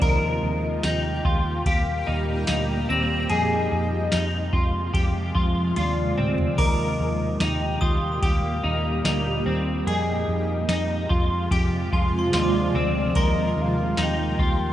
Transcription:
0.00 0.38 D#2 loud
0.00 3.26 A#2 medium
0.00 3.26 G3 medium
0.00 3.26 A#3 medium
0.00 3.26 G4 loud
0.00 0.84 A#4 medium
0.00 0.85 D#5 loud
0.00 kick loud
0.00 ride medium
0.43 0.79 D#2 loud
0.83 1.20 D#2 loud
0.83 1.25 D#4 medium
0.83 1.65 G5 loud
0.83 2.48 G6 medium
0.83 snare loud
0.83 ride medium
0.83 tambourine medium
1.25 1.61 D#2 loud
1.25 1.66 F4 medium
1.25 kick loud
1.66 2.02 D#2 medium
1.66 2.07 G4 medium
1.66 2.85 F5 loud
1.66 kick loud
1.66 ride medium
2.07 2.43 D#2 loud
2.07 2.46 D#4 medium
2.47 2.85 D2 loud
2.47 2.89 D#4 medium
2.47 snare loud
2.47 ride medium
2.47 tambourine medium
2.89 3.25 D#2 medium
2.89 3.30 C4 medium
2.89 3.68 A#6 medium
3.29 3.66 F2 loud
3.29 6.55 C3 medium
3.29 6.55 F3 medium
3.29 6.55 G#3 medium
3.29 6.55 F4 loud
3.29 4.12 G#4 medium
3.29 4.91 D#5 loud
3.29 ride medium
3.72 4.08 F2 loud
4.12 4.49 F2 loud
4.12 4.53 D#4 medium
4.12 snare loud
4.12 ride medium
4.12 tambourine medium
4.53 4.89 F2 medium
4.53 4.93 F4 medium
4.53 kick loud
4.94 5.30 F2 loud
4.94 5.34 G4 medium
4.94 kick loud
4.94 ride medium
5.35 5.71 F2 loud
5.35 5.75 F4 medium
5.35 kick loud
5.76 6.13 D#2 loud
5.76 6.17 F4 medium
5.76 6.62 D5 medium
5.76 high tom medium
5.76 ride medium
6.17 6.54 D2 medium
6.17 6.59 C4 medium
6.17 mid tom loud
6.38 floor tom loud
6.58 6.95 D#2 loud
6.58 9.84 A#2 medium
6.58 9.84 G3 medium
6.58 9.84 A#3 medium
6.58 9.84 G4 medium
6.58 7.41 A#4 medium
6.58 7.45 D#5 loud
6.58 8.23 D6 medium
6.58 kick loud
6.58 crash medium
7.00 7.36 D#2 medium
7.40 7.77 D#2 loud
7.40 7.82 D#4 medium
7.40 8.27 G5 loud
7.40 snare loud
7.40 ride medium
7.40 tambourine medium
7.81 8.18 D#2 loud
7.81 8.22 F4 medium
7.81 9.46 D#6 medium
7.81 kick loud
8.23 8.59 D#2 loud
8.23 8.64 G4 medium
8.23 9.47 F5 loud
8.23 kick loud
8.23 ride medium
8.64 9.00 D#2 loud
8.64 9.03 D#4 medium
9.05 9.41 D2 loud
9.05 9.46 D#4 medium
9.05 snare loud
9.05 ride medium
9.05 tambourine medium
9.46 9.82 D#2 medium
9.46 9.87 C4 medium
9.87 10.23 F2 loud
9.87 13.13 C3 medium
9.87 13.13 F3 medium
9.87 13.13 G#3 medium
9.87 13.13 F4 loud
9.87 10.69 G#4 medium
9.87 11.48 D#5 loud
9.87 ride medium
10.28 10.64 F2 loud
10.69 11.05 F2 loud
10.69 11.10 D#4 loud
10.69 snare loud
10.69 ride medium
10.69 tambourine medium
11.09 11.47 F2 medium
11.09 11.51 F4 medium
11.09 kick loud
11.51 11.88 F2 loud
11.51 11.92 G4 medium
11.51 kick loud
11.51 ride medium
11.92 12.29 F2 loud
11.92 12.33 F4 medium
11.92 13.53 G#5 medium
11.92 kick loud
12.19 13.15 C6 medium
12.33 12.70 D#2 loud
12.33 12.75 F4 medium
12.33 13.20 D5 loud
12.33 snare loud
12.33 ride medium
12.33 tambourine medium
12.43 13.99 D6 medium
12.75 13.11 D2 medium
12.75 13.16 C4 medium
13.15 13.52 D#2 loud
13.15 14.73 A#2 medium
13.15 14.73 G3 medium
13.15 14.73 A#3 medium
13.15 14.73 D#4 medium
13.15 13.98 A#4 medium
13.15 14.73 A#4 loud
13.15 13.63 D#5 loud
13.15 14.73 C6 medium
13.15 kick loud
13.15 ride medium
13.57 13.93 D#2 medium
13.61 14.04 F5 loud
13.97 14.34 D#2 loud
13.97 14.39 D#4 loud
13.97 snare loud
13.97 ride medium
13.97 tambourine medium
14.03 14.73 G5 loud
14.39 14.73 D#2 loud
14.39 14.73 F4 medium
14.39 kick loud

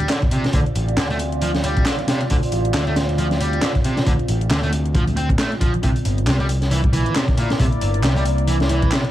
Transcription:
0.00 5.79 C4 medium
0.00 5.79 F4 medium
0.00 5.79 D5 medium
0.00 closed hi-hat soft
0.09 0.18 D3 medium
0.09 snare loud
0.09 clap loud
0.09 closed hi-hat medium
0.09 closed hi-hat soft
0.22 kick loud
0.22 closed hi-hat soft
0.31 0.44 C3 medium
0.31 closed hi-hat medium
0.44 snare medium
0.44 closed hi-hat soft
0.53 0.63 D2 medium
0.53 0.59 D3 loud
0.53 kick loud
0.53 closed hi-hat medium
0.53 closed hi-hat soft
0.66 closed hi-hat soft
0.75 0.97 A1 medium
0.75 closed hi-hat medium
0.88 closed hi-hat soft
0.97 1.82 D2 medium
0.97 1.06 D3 medium
0.97 snare loud
0.97 clap loud
0.97 closed hi-hat medium
0.97 closed hi-hat soft
1.10 1.17 A3 loud
1.10 closed hi-hat soft
1.19 closed hi-hat medium
1.32 closed hi-hat soft
1.42 1.51 F3 loud
1.42 closed hi-hat medium
1.42 closed hi-hat soft
1.54 snare soft
1.54 closed hi-hat soft
1.64 1.85 G3 medium
1.64 closed hi-hat medium
1.77 kick loud
1.77 closed hi-hat soft
1.85 1.95 D3 medium
1.85 snare loud
1.85 clap loud
1.85 closed hi-hat soft
1.85 closed hi-hat loud
1.99 closed hi-hat soft
2.08 2.20 C3 medium
2.08 snare loud
2.08 closed hi-hat medium
2.21 closed hi-hat soft
2.30 2.39 D2 loud
2.30 2.35 D3 loud
2.30 kick loud
2.30 closed hi-hat soft
2.30 closed hi-hat medium
2.43 closed hi-hat soft
2.52 2.74 A1 medium
2.52 closed hi-hat medium
2.65 closed hi-hat soft
2.74 3.58 D2 medium
2.74 2.83 D3 medium
2.74 snare loud
2.74 clap loud
2.74 closed hi-hat medium
2.74 closed hi-hat soft
2.87 2.93 A3 loud
2.87 closed hi-hat soft
2.96 snare loud
2.96 closed hi-hat medium
3.09 closed hi-hat soft
3.18 3.27 F3 loud
3.18 closed hi-hat medium
3.18 closed hi-hat soft
3.31 snare soft
3.31 closed hi-hat soft
3.40 3.62 G3 medium
3.40 closed hi-hat medium
3.53 closed hi-hat soft
3.62 3.71 D3 medium
3.62 snare loud
3.62 clap loud
3.62 closed hi-hat medium
3.62 closed hi-hat soft
3.75 kick medium
3.75 closed hi-hat soft
3.84 3.97 C3 medium
3.84 closed hi-hat medium
3.97 snare medium
3.97 closed hi-hat soft
4.06 4.16 D2 loud
4.06 4.12 D3 loud
4.06 kick loud
4.06 closed hi-hat medium
4.06 closed hi-hat soft
4.19 closed hi-hat soft
4.28 4.50 A1 medium
4.28 closed hi-hat medium
4.41 closed hi-hat soft
4.50 5.34 D2 medium
4.50 4.59 D3 medium
4.50 snare loud
4.50 clap loud
4.50 closed hi-hat medium
4.50 closed hi-hat soft
4.63 4.70 A3 loud
4.63 closed hi-hat soft
4.73 closed hi-hat medium
4.86 closed hi-hat soft
4.95 5.03 F3 loud
4.95 kick loud
4.95 closed hi-hat soft
4.95 closed hi-hat medium
5.07 closed hi-hat soft
5.16 5.28 C4 medium
5.16 closed hi-hat medium
5.29 kick loud
5.29 closed hi-hat soft
5.38 5.51 A3 medium
5.38 snare loud
5.38 clap loud
5.38 closed hi-hat medium
5.38 closed hi-hat soft
5.52 closed hi-hat soft
5.60 5.72 F3 loud
5.60 kick loud
5.60 closed hi-hat medium
5.74 closed hi-hat soft
5.83 5.92 C2 loud
5.83 5.88 C3 loud
5.83 9.11 A#3 medium
5.83 9.11 E4 medium
5.83 9.11 D5 medium
5.83 kick loud
5.83 closed hi-hat medium
5.83 closed hi-hat soft
5.96 closed hi-hat soft
6.05 6.27 G1 medium
6.05 closed hi-hat medium
6.18 closed hi-hat soft
6.27 7.11 C2 medium
6.27 6.36 C3 medium
6.27 snare loud
6.27 clap loud
6.27 closed hi-hat soft
6.27 closed hi-hat medium
6.40 6.46 G3 loud
6.40 closed hi-hat soft
6.49 closed hi-hat medium
6.62 snare soft
6.62 closed hi-hat soft
6.71 6.80 E3 loud
6.71 closed hi-hat soft
6.71 closed hi-hat medium
6.84 kick loud
6.84 closed hi-hat soft
6.93 7.14 E3 medium
6.93 closed hi-hat medium
7.06 closed hi-hat soft
7.15 7.24 C3 medium
7.15 snare loud
7.15 clap loud
7.15 closed hi-hat soft
7.15 closed hi-hat medium
7.28 kick loud
7.28 closed hi-hat soft
7.37 7.50 A#2 medium
7.37 closed hi-hat medium
7.50 snare medium
7.50 closed hi-hat soft
7.59 7.69 C2 loud
7.59 7.65 C3 loud
7.59 kick loud
7.59 closed hi-hat soft
7.59 closed hi-hat medium
7.72 closed hi-hat soft
7.81 8.03 G1 medium
7.81 closed hi-hat medium
7.94 closed hi-hat soft
8.03 8.87 C2 medium
8.03 8.12 C3 medium
8.03 snare loud
8.03 clap loud
8.03 closed hi-hat soft
8.03 closed hi-hat medium
8.16 8.23 G3 loud
8.16 closed hi-hat soft
8.25 closed hi-hat medium
8.38 closed hi-hat soft
8.48 8.56 E3 loud
8.48 closed hi-hat soft
8.48 closed hi-hat medium
8.60 snare medium
8.60 closed hi-hat soft
8.69 8.91 E3 medium
8.69 closed hi-hat medium
8.82 kick loud
8.82 closed hi-hat soft
8.91 9.00 C3 medium
8.91 snare loud
8.91 clap loud
8.91 closed hi-hat medium
8.91 closed hi-hat soft
9.05 closed hi-hat soft

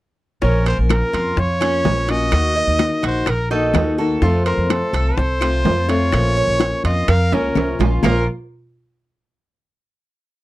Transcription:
0.41 0.76 A#1 medium
0.41 1.36 F3 medium
0.41 1.38 A#3 medium
0.41 0.65 C#4 medium
0.41 1.37 C#4 medium
0.41 1.38 F4 medium
0.41 0.65 A#4 medium
0.41 high bongo medium
0.66 1.12 A#4 medium
0.66 0.78 C5 medium
0.66 high timbale medium
0.78 1.01 A#1 medium
0.89 1.41 A#4 medium
0.89 high bongo medium
0.89 high timbale medium
0.89 low timbale medium
0.89 claves medium
1.13 1.36 F2 medium
1.13 1.59 F4 medium
1.13 high bongo soft
1.13 high timbale medium
1.37 1.82 F2 medium
1.37 2.12 C#5 loud
1.37 muted steel-string acoustic guitar stroke medium
1.37 high bongo medium
1.61 1.84 A#3 soft
1.61 2.07 C#4 medium
1.61 1.85 C#4 medium
1.61 1.84 F4 medium
1.61 high bongo soft
1.61 high timbale medium
1.61 claves medium
1.84 2.30 A#1 medium
1.84 2.07 F3 soft
1.84 2.08 A#3 soft
1.84 2.08 C#4 medium
1.84 2.07 F4 medium
1.84 high bongo soft
1.84 low bongo medium
1.84 low timbale medium
2.08 2.32 A#3 medium
2.08 2.32 C#4 medium
2.08 2.31 F4 medium
2.08 2.54 F#4 medium
2.08 3.04 D#5 loud
2.08 high bongo soft
2.08 high timbale medium
2.32 2.66 D#2 medium
2.32 3.26 D#3 medium
2.32 3.26 A#3 medium
2.32 3.27 D#4 medium
2.32 3.27 F#4 medium
2.32 high bongo medium
2.32 high timbale medium
2.32 claves medium
2.56 3.02 D#5 medium
2.67 2.90 D#2 medium
2.79 high bongo medium
2.79 high timbale medium
2.79 low timbale medium
3.02 3.26 A#1 medium
3.02 3.26 F#4 medium
3.02 high bongo soft
3.02 high timbale medium
3.06 3.31 C5 medium
3.26 3.72 A#1 medium
3.26 3.50 A#4 medium
3.26 3.51 A#4 medium
3.26 muted steel-string acoustic guitar stroke medium
3.26 high bongo medium
3.26 high timbale medium
3.26 claves medium
3.50 3.74 A#3 medium
3.50 3.97 D#4 medium
3.50 3.74 D#4 medium
3.50 3.74 F#4 medium
3.50 3.96 A4 medium
3.50 high bongo soft
3.74 4.20 D#2 medium
3.74 3.97 D#3 soft
3.74 3.98 A#3 medium
3.74 3.98 D#4 medium
3.74 3.97 F#4 medium
3.74 high bongo soft
3.74 low bongo medium
3.74 high timbale medium
3.74 low timbale medium
3.74 claves medium
3.98 4.22 A#3 medium
3.98 4.22 D#4 medium
3.98 4.21 F#4 medium
3.98 4.22 A4 medium
3.98 high bongo soft
4.21 4.56 F2 medium
4.21 5.16 C3 medium
4.21 5.18 F3 medium
4.21 5.17 A3 medium
4.21 5.18 C4 medium
4.21 4.45 F4 medium
4.21 5.19 F4 medium
4.21 4.44 A4 medium
4.21 high bongo medium
4.46 4.72 A#4 medium
4.46 4.92 C5 medium
4.46 high timbale medium
4.57 4.80 F2 medium
4.70 5.18 A4 medium
4.70 high bongo medium
4.70 high timbale medium
4.70 low timbale medium
4.70 claves medium
4.93 5.16 C2 medium
4.93 5.40 A4 medium
4.93 high bongo soft
4.93 high timbale medium
5.16 5.63 C2 medium
5.16 5.90 C5 medium
5.16 muted steel-string acoustic guitar stroke medium
5.16 high bongo medium
5.41 5.64 F3 medium
5.41 5.65 A3 medium
5.41 5.65 C4 medium
5.41 5.64 F4 medium
5.41 5.87 F4 medium
5.41 high bongo soft
5.41 high timbale medium
5.41 claves medium
5.65 6.11 F2 medium
5.65 5.88 F3 soft
5.65 5.89 A3 soft
5.65 5.88 C4 soft
5.65 5.87 F4 medium
5.65 high bongo soft
5.65 low bongo medium
5.65 low timbale medium
5.89 6.11 F3 soft
5.89 6.12 A3 medium
5.89 6.12 C4 medium
5.89 6.35 F4 medium
5.89 6.12 F4 medium
5.89 6.84 C#5 loud
5.89 high bongo soft
5.89 high timbale medium
6.12 6.47 A#1 medium
6.12 7.07 F3 medium
6.12 7.07 A#3 medium
6.12 7.08 C#4 medium
6.12 7.08 F4 medium
6.12 high bongo medium
6.12 high timbale medium
6.12 claves medium
6.37 6.83 C#5 medium
6.47 6.71 A#1 medium
6.60 high bongo medium
6.60 high timbale medium
6.60 low timbale medium
6.84 7.07 F2 medium
6.84 7.08 F4 medium
6.84 7.10 D#5 medium
6.84 high bongo soft
6.84 high timbale medium
7.08 7.31 F2 medium
7.08 7.32 A#4 medium
7.08 7.35 F5 loud
7.08 muted steel-string acoustic guitar stroke medium
7.08 high bongo medium
7.08 high timbale medium
7.08 claves medium
7.32 7.54 C#2 medium
7.32 7.55 A#3 soft
7.32 7.56 C#4 medium
7.32 7.79 C#4 medium
7.32 7.55 F4 medium
7.32 7.81 A#4 medium
7.32 high bongo soft
7.32 high timbale medium
7.55 7.77 C2 medium
7.55 7.79 F3 soft
7.55 7.79 A#3 soft
7.55 7.79 C#4 medium
7.55 7.78 F4 medium
7.55 high bongo soft
7.55 low bongo medium
7.55 high timbale medium
7.55 claves medium
7.79 8.01 A#1 medium
7.79 8.03 A#3 medium
7.79 8.03 C#4 medium
7.79 8.03 F4 medium
7.79 8.02 F4 medium
7.79 high bongo soft
7.79 low timbale medium
8.03 8.26 A#1 medium
8.03 8.23 A#2 medium
8.03 8.23 F3 medium
8.03 8.26 A#3 medium
8.03 8.23 A#3 medium
8.03 8.24 C#4 medium
8.03 8.26 F4 medium
8.03 8.24 F4 medium
8.03 8.26 A#4 medium
8.03 low bongo medium
8.03 low timbale medium
8.03 claves medium

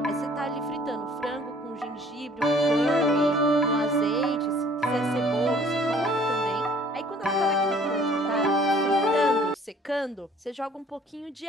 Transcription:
0.00 0.64 D3 medium
0.00 3.87 A3 medium
0.00 3.41 B3 medium
0.00 2.40 D4 medium
0.00 2.04 E4 medium
0.05 high woodblock medium
1.23 high woodblock medium
1.82 low woodblock soft
2.41 4.22 D3 medium
2.41 3.00 D4 medium
2.41 2.88 D4 medium
2.41 2.89 D5 medium
2.41 2.87 D5 medium
2.41 high woodblock medium
2.85 3.04 E4 medium
2.85 3.88 E4 medium
2.85 3.04 E5 medium
2.85 3.03 E5 medium
3.00 3.15 D4 medium
3.00 3.10 D5 medium
3.00 3.32 D5 medium
3.00 low woodblock soft
3.08 3.17 B4 medium
3.16 3.30 D4 medium
3.16 3.32 D4 medium
3.16 3.30 D5 medium
3.31 3.40 D4 medium
3.31 4.19 D4 medium
3.31 4.18 D5 medium
3.31 4.19 D5 medium
3.40 3.47 D4 medium
3.48 3.55 D4 medium
3.55 3.63 D4 medium
3.62 3.69 D4 medium
3.62 high woodblock medium
3.70 3.79 D4 medium
3.80 3.92 D4 medium
3.88 5.14 D4 medium
3.88 5.44 E4 soft
4.23 high woodblock soft
4.23 low woodblock soft
4.82 6.64 B2 medium
4.82 5.47 B3 medium
4.82 8.98 B3 medium
4.82 5.18 B4 medium
4.82 5.16 B4 medium
4.82 high woodblock medium
5.15 7.83 D4 medium
5.15 5.48 D5 medium
5.44 7.70 E4 medium
5.44 6.07 E4 medium
5.44 6.06 E5 medium
5.44 5.95 E5 medium
5.93 6.08 G5 medium
6.05 6.65 A4 medium
6.05 9.00 A4 medium
6.05 6.65 A5 medium
6.05 high woodblock medium
6.65 low woodblock soft
7.23 8.42 G3 medium
7.23 7.80 G4 medium
7.23 8.42 G4 medium
7.23 7.72 G5 medium
7.23 7.73 G5 medium
7.23 high woodblock medium
7.70 9.54 E4 medium
7.70 7.86 E5 medium
7.70 7.88 E5 medium
7.84 9.54 D4 medium
7.84 8.46 D4 medium
7.84 8.27 D5 medium
7.84 8.30 D5 medium
8.25 8.44 E5 medium
8.25 8.30 G5 soft
8.32 8.48 E5 medium
8.42 9.54 G3 medium
8.42 9.54 G4 medium
8.42 9.05 G4 medium
8.42 8.87 G5 medium
8.42 8.90 G5 loud
8.42 high woodblock medium
8.87 9.02 G5 medium
8.87 9.08 G5 medium
9.03 9.47 A4 medium
9.03 9.54 A4 medium
9.03 9.45 A5 medium
9.03 9.49 A5 loud
9.03 low woodblock soft

